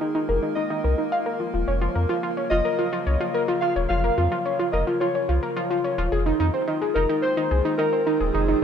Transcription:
Already playing: D#3 G#3 A#3 F4 G#4 A#4
0.01 D#4
0.15 D#4
0.29 F1 A#4
0.43 D#4
0.55 D#4 D#5
0.70 D#4
0.84 C2 A#4
0.98 D#4
1.12 F5
1.26 A#4
1.40 F4
1.54 D#1 F4
1.68 F1 C#3 C#5
1.81 F#3 F4
1.95 F2 A#4
2.09 F4
2.23 F4
2.37 C#5
2.50 F1 F4 D#5
2.65 A#4
2.79 F4
2.93 F4
3.07 C2 C#5
3.21 F4
3.34 A#4
3.48 F4
3.61 F4 F5
3.76 D#1 C#5
3.89 F1 F4 F5
4.04 A#4
4.18 F2 F4
4.32 F4
4.46 C#5
4.59 F4
4.72 F1 A#4 D#5
4.87 F4
5.00 F4 C#5
5.15 C#5
5.29 C2 F4
5.43 A#4
5.57 F4
5.71 F4
5.84 C#5
5.98 D#1 F4
6.12 F1 D#3 G#4
6.25 G#3 D#4
6.40 F2 D#4
6.54 C5
6.68 D#4
6.82 G#4
6.94 F1 D#4 A#4 C5
7.08 C4 D#4
7.22 C5
7.37 D#4
7.51 C2 G#4
7.65 D#4
7.78 D#4 A#4
7.93 C5
8.07 D#4
8.20 D#1 G#4
8.33 F1 D#4 G#4
8.48 D#4

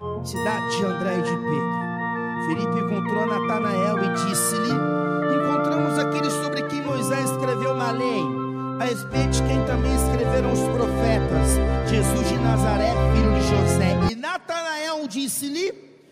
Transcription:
Already playing: F2 C3 G#3 G#4 C6
0.00 F4
0.16 C3 A#3
0.33 A#2 A#3 A#4 A#5 D6, triangle
0.54 F3
0.72 F4 A#5
0.89 A#4 G5
1.08 F4 A5
1.26 F3 A#5
1.44 A#2 A#4 A#5 D6
1.63 A#3
1.81 F4 A5
1.97 A#4 A#5 D6
2.02 A#4
2.15 F4 A5
2.35 F3 A#5
2.53 A#2 A#4 D6
2.72 A#3
2.88 F4 D6
3.06 A#4 A#5 D6
3.27 F4 C6
3.44 F3 D6
3.61 A#2 A#4 D6
3.79 A#3
3.97 F4 G5
4.15 A#4 E5
4.32 F4 D5
4.51 F3 D5
4.68 D3 D4 A4 F5 D6
4.87 D4
5.05 F4 F5
5.21 A4 D5 D6
5.40 F4 E5
5.59 D4 F5
5.75 D3 A4 F5 D6
5.95 A3
6.13 F4 E5
6.31 A4 D5 D6
6.50 F4
6.67 D4 A4
6.85 C3 C4 G4 C5 E6
7.06 G3
7.25 G4
7.44 C5 E6
7.63 G4
7.82 G3 E6
8.00 C3 C6
8.19 C4 D6
8.38 G4 E6
8.56 C5 E6
8.74 G4
8.93 G3 F6
9.10 C2 C3 G3 E4 G4 C5 E5 G5
9.30 C4 E4 A#4 C5 G5
9.48 E4 G4 A4 C5 G5
9.66 C2 C3 E4 C5 D5 E5 G5
9.84 E4 G4 C5 G5
10.02 C4 E4 C5 G5
10.20 C2 C3 G3 E4 C5 D5 G5
10.37 C4 E4 C5 G5
10.56 E4 G4 C5 G5
10.75 C2 C3 E4 G4 C5 D5 E5 G5
10.93 E4 G4 C5 G5
11.11 C4 E4 A#4 C5 G5
11.30 C2 C3 E4 A4 C5 E5 G5
11.48 G3 E4 G4 C5 G5
11.66 E4 G4 A#4 C5 G5
11.84 C2 C3 E4 A4 C5 E5 G5
12.02 E4 G4 C5 G5
12.20 C4 E4 F4 C5 G5
12.37 C2 C3 G3 E4 C5 G5
12.55 C4 E4 C5 G5
12.73 E4 G4 C5 E5 G5
12.91 C2 C3 E4 G4 C5 E5 G5
13.09 E4 G4 A4 C5 G5
13.28 C4 E4 G#4 C5 G5
13.44 F1 F2 F3 G#3 F4 C5 G#5
13.63 C4 F4 C5 G#5
13.81 F4 G#4 C5 G#5
13.98 F1 F2 F4 G4 C5 D5 G5 G#5

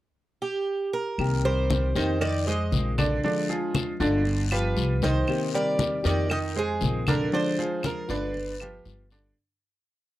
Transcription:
0.42 G4
0.93 A#4
1.18 C2 C3 D#3 A#3 C4 G4, high conga, long guiro, claves
1.45 G3 G4 A#4 C5, high conga
1.70 high conga, short guiro
1.95 F2 D#3 A#3 C4 D#4 G4 C5 D#5, high conga, short guiro
2.21 D#3 D#4 D5 D#5, muted nylon-string guitar stroke, high conga, long guiro, claves
2.47 G#3 G#4 C5 D#5, high conga
2.72 A#1 D#3 G#3 C4 F4, high conga, short guiro
2.98 D3 D4 D5, high conga, short guiro, claves
3.23 D3 F3 G#3 D4 F4 D5, high conga, long guiro
3.49 F3 F4 G#4, high conga
3.75 high conga, short guiro, claves
4.00 G1 D3 G#3 D4 F4 D5, high conga, short guiro
4.25 muted nylon-string guitar stroke, high conga, long guiro
4.51 F3 F4 G4 B4, high conga, claves
4.76 C2 G3 B3 F4, high conga, short guiro
5.02 D#3 D#4 C5 D#5, high conga, short guiro
5.27 C3 D#3 A#3 C4 G4, high conga, long guiro, claves
5.54 G3 G4 A#4 D5, high conga
5.79 high conga, short guiro
6.04 F2 D#3 A#3 C4 D#4 G4 D5 D#5, high conga, short guiro
6.29 D#3 D#4 D#5, muted nylon-string guitar stroke, high conga, long guiro, claves
6.56 G#3 G#4 C5, high conga
6.81 A#1 D#3 G#3 C4 F4, high conga, short guiro
7.07 D3 D4 A#4 D5, high conga, short guiro, claves
7.32 D3 F3 G#3 D4 F4 C5 D5, high conga, long guiro
7.59 F3 F4 G#4, high conga
7.83 A#4, high conga, short guiro, claves
8.08 G1 D3 G#3 D4 F4 B4 D5, high conga, short guiro
8.34 muted nylon-string guitar stroke, high conga, long guiro
8.60 F3 F4 G4, high conga, claves
8.85 G1 G3 B3 F4, high conga, short guiro
9.10 D3 D4 D5, short guiro

